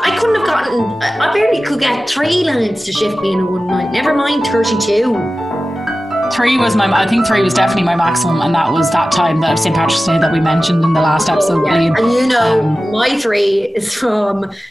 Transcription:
0.05 0.36 G2 medium
0.05 0.28 E6 loud
0.27 0.41 D6 medium
0.43 0.62 B3 soft
0.43 0.63 D4 soft
0.43 0.63 G4 soft
0.43 0.66 C#6 medium
0.66 0.78 B5 medium
0.79 1.09 A2 medium
0.79 1.02 A5 medium
1.04 1.15 G5 medium
1.15 1.35 A3 soft
1.15 1.35 C#4 soft
1.15 1.35 G4 soft
1.15 1.39 F#5 medium
1.39 1.51 E5 medium
1.51 1.82 D3 medium
1.51 2.60 D5 medium
1.88 2.07 A3 soft
1.88 2.08 D4 soft
1.88 2.08 F#4 soft
2.23 2.54 A2 medium
2.59 2.79 A3 soft
2.59 2.79 D4 soft
2.59 2.79 F#4 soft
2.95 3.26 D3 medium
2.95 3.18 D5 medium
2.95 3.18 D6 medium
3.18 3.31 C#5 medium
3.18 3.31 C#6 medium
3.32 3.52 A3 soft
3.32 3.53 D4 soft
3.32 3.53 F#4 soft
3.32 3.55 B4 medium
3.32 3.56 B5 medium
3.58 3.69 A5 medium
3.69 4.00 E2 medium
3.69 3.91 G4 medium
3.69 3.92 G5 medium
3.93 4.05 A4 medium
3.93 4.06 A5 medium
4.05 4.25 A3 soft
4.05 4.26 C#4 soft
4.05 4.26 E4 medium
4.05 4.27 C#5 medium
4.05 4.28 C#6 medium
4.29 4.41 B4 medium
4.29 4.41 B5 medium
4.41 4.72 F#2 medium
4.41 4.63 A4 medium
4.41 4.64 A5 loud
4.64 4.77 B4 medium
4.64 4.77 B5 loud
4.78 4.98 A3 soft
4.78 4.98 D4 soft
4.78 5.01 A4 medium
4.78 5.02 A5 medium
5.03 5.14 A5 medium
5.14 5.45 F#2 medium
5.14 5.37 F#4 medium
5.14 5.37 F#5 medium
5.37 5.72 A4 medium
5.37 5.72 F#5 medium
5.37 5.74 A5 medium
5.51 5.79 F#1 medium
5.51 5.79 F#2 medium
5.76 5.87 F#5 medium
5.87 6.18 G2 medium
5.87 6.09 F#5 medium
5.87 6.10 F#6 loud
6.10 6.23 E5 medium
6.10 6.23 E6 loud
6.23 6.43 B3 soft
6.23 6.44 D4 soft
6.23 6.44 G4 soft
6.23 6.46 D5 medium
6.23 6.47 D6 loud
6.47 6.59 C#6 medium
6.58 6.90 A2 medium
6.58 6.81 C5 medium
6.58 6.82 C6 loud
6.81 6.95 D5 medium
6.81 6.95 D6 medium
6.95 7.16 A3 soft
6.95 7.16 D4 soft
6.95 7.16 F#4 medium
6.95 7.17 F#5 medium
6.95 7.18 F#6 loud
7.18 7.31 E5 medium
7.18 7.31 E6 loud
7.31 7.62 B2 medium
7.31 7.53 D5 medium
7.31 7.54 D6 loud
7.55 7.68 E5 medium
7.55 7.68 E6 loud
7.68 7.88 G3 soft
7.68 7.88 D4 soft
7.68 7.89 G4 medium
7.68 7.91 D5 medium
7.68 7.92 D6 medium
7.95 8.05 D6 medium
8.04 8.35 B2 medium
8.04 8.28 B4 medium
8.04 8.29 B5 loud
8.29 8.63 D5 medium
8.29 8.63 B5 medium
8.29 8.65 D6 medium
8.42 8.62 G3 medium
8.42 8.62 D4 medium
8.42 8.62 G4 medium
8.66 8.78 B5 loud
8.76 9.07 G#2 medium
8.76 8.99 E5 medium
8.76 8.99 E6 loud
8.99 9.13 D5 medium
8.99 9.13 D6 medium
9.12 9.33 G#3 soft
9.12 9.33 B3 medium
9.12 9.33 F4 medium
9.12 9.36 C#5 medium
9.12 9.37 C#6 loud
9.38 9.50 B5 medium
9.48 9.79 A2 loud
9.48 9.71 A4 medium
9.48 9.72 A5 loud
9.72 9.85 B4 medium
9.72 9.86 B5 medium
9.85 10.06 G3 medium
9.85 10.06 C#4 soft
9.85 10.06 E4 medium
9.85 10.08 C#5 medium
9.85 10.09 C#6 medium
10.08 10.21 E5 medium
10.08 10.22 E6 loud
10.22 10.53 D2 medium
10.22 10.44 F#5 medium
10.22 10.45 F#6 loud
10.45 10.58 E5 medium
10.45 10.58 E6 loud
10.60 10.80 F#3 soft
10.60 10.80 A3 soft
10.60 10.80 D4 soft
10.60 10.82 D5 medium
10.60 10.83 D6 medium
10.84 10.95 C#6 medium
10.95 11.26 D2 medium
10.95 11.17 B4 medium
10.95 11.18 B5 loud
11.18 11.31 C5 medium
11.18 11.31 C6 medium
11.31 11.51 F#3 soft
11.31 11.51 A3 soft
11.31 11.51 D4 medium
11.31 11.53 D5 medium
11.31 11.54 D6 loud
11.55 11.67 C5 medium
11.55 11.68 C6 loud
11.69 11.99 G2 medium
11.69 11.90 E5 medium
11.69 11.91 E6 loud
11.91 12.03 D5 medium
11.91 12.04 D6 medium
12.03 12.23 G3 soft
12.03 12.24 B3 soft
12.03 12.24 D4 soft
12.03 12.27 C#5 medium
12.03 12.27 C#6 medium
12.27 12.39 B5 medium
12.40 12.71 A2 medium
12.40 12.63 A4 medium
12.40 12.64 A5 medium
12.64 12.76 G5 medium
12.75 12.96 G3 soft
12.75 12.97 A3 soft
12.75 12.97 C#4 medium
12.75 12.99 F#4 medium
12.75 13.00 F#5 medium
13.02 13.07 E5 medium

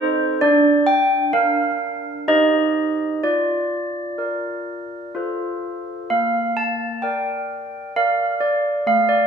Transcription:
0.00 0.37 C4 medium
0.00 0.38 D#4 medium
0.00 0.37 A4 medium
0.00 0.40 C5 loud
0.41 1.32 D4 medium
0.41 0.85 D5 loud
0.87 1.31 G5 loud
1.33 2.23 D4 medium
1.33 2.23 A#4 medium
1.33 2.24 F5 medium
2.28 3.21 D#4 medium
2.28 3.19 G4 soft
2.28 3.20 C5 soft
2.28 3.20 D#5 loud
3.24 5.11 F4 medium
3.24 4.18 D5 medium
4.18 5.10 A#4 soft
4.18 5.11 D5 soft
5.15 6.08 F4 medium
5.15 6.07 A4 soft
5.15 6.07 C5 soft
6.10 7.01 A#3 medium
6.10 6.55 F5 medium
6.57 7.01 A5 medium
7.02 7.91 A#4 soft
7.02 7.91 D5 soft
7.02 7.91 G5 medium
7.96 8.83 A#4 soft
7.96 8.39 D5 soft
7.96 8.40 F5 medium
8.41 8.85 D5 medium
8.87 9.27 A3 medium
8.87 9.10 F5 loud
9.09 9.27 D5 medium

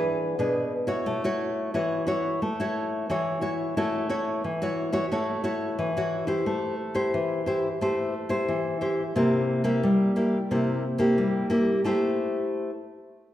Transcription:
0.00 0.36 E3 medium
0.00 0.34 D4 medium
0.00 0.34 G#4 medium
0.00 0.35 B4 medium
0.39 1.03 B2 medium
0.39 0.71 D4 medium
0.39 0.71 G#4 medium
0.39 0.71 B4 medium
0.87 1.23 E4 medium
0.87 1.23 F#4 medium
0.87 1.24 C#5 medium
1.06 1.71 A3 medium
1.24 1.69 E4 medium
1.24 1.69 F#4 medium
1.24 1.70 C#5 medium
1.74 2.38 E3 medium
1.74 2.03 E4 medium
1.74 2.03 F#4 medium
1.74 2.03 C#5 medium
2.07 2.39 E4 medium
2.07 2.39 F#4 medium
2.07 2.40 C#5 medium
2.42 3.06 A3 medium
2.60 3.04 E4 medium
2.60 3.05 F#4 medium
2.60 3.05 C#5 medium
3.10 3.74 E3 medium
3.10 3.38 E4 medium
3.10 3.38 F#4 medium
3.10 3.38 C#5 medium
3.41 3.74 E4 medium
3.41 3.74 F#4 medium
3.41 3.74 C#5 medium
3.77 4.41 A3 medium
3.77 4.05 E4 medium
3.77 4.05 F#4 medium
3.77 4.06 C#5 medium
4.09 4.42 E4 medium
4.09 4.42 F#4 medium
4.09 4.42 C#5 medium
4.44 5.08 E3 medium
4.62 4.90 E4 medium
4.62 4.90 F#4 medium
4.62 4.90 C#5 medium
4.92 5.05 E4 medium
4.92 5.05 F#4 medium
4.92 5.05 C#5 medium
5.12 5.76 A3 medium
5.12 5.40 E4 medium
5.12 5.40 F#4 medium
5.12 5.40 C#5 medium
5.44 5.90 E4 medium
5.44 5.90 F#4 medium
5.44 5.90 C#5 medium
5.79 6.43 E3 medium
5.97 6.25 E4 medium
5.97 6.25 F#4 medium
5.97 6.25 C#5 medium
6.27 6.73 E4 medium
6.27 6.74 G4 medium
6.27 6.74 C5 medium
6.46 7.10 A3 medium
6.94 7.41 E4 medium
6.94 7.41 G4 medium
6.94 7.41 C5 medium
7.14 7.78 E3 medium
7.46 7.67 E4 medium
7.46 7.67 G4 medium
7.46 7.67 C5 medium
7.81 8.45 A3 medium
7.81 8.13 E4 medium
7.81 8.13 G4 medium
7.81 8.13 C5 medium
8.29 8.76 E4 medium
8.29 8.76 G4 medium
8.29 8.76 C5 medium
8.49 9.13 E3 medium
8.81 9.02 E4 medium
8.81 9.02 G4 medium
8.81 9.02 C5 medium
9.16 9.80 C3 medium
9.16 9.61 A#3 medium
9.16 9.61 E4 medium
9.16 9.61 G4 medium
9.64 10.10 A#3 medium
9.64 10.11 E4 medium
9.64 10.11 G4 medium
9.83 10.47 G3 medium
10.16 10.36 A#3 medium
10.16 10.36 E4 medium
10.16 10.37 G4 medium
10.51 11.15 C3 medium
10.51 10.82 A#3 medium
10.51 10.83 E4 medium
10.51 10.83 G4 medium
10.98 11.45 A#3 medium
10.98 11.45 E4 medium
10.98 11.46 G4 medium
11.18 11.82 G3 medium
11.50 11.79 A#3 medium
11.50 11.80 E4 medium
11.50 11.80 G4 medium
11.84 12.70 A3 medium
11.84 12.70 E4 medium
11.84 12.70 G4 medium
11.84 12.70 C5 medium

